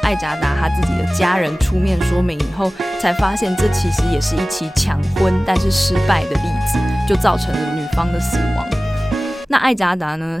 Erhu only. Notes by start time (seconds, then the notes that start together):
0.04 G#5
0.32 F5
0.57 G#5
0.84 F5
1.10 D#5
2.81 F5
3.19 G#5
3.46 F#5
3.72 G#5
3.99 F#5
4.25 D#5
5.17 A#4
5.56 C#5
6.35 G#5
7.14 F#5
7.93 F5
8.73 D#5
9.11 C#5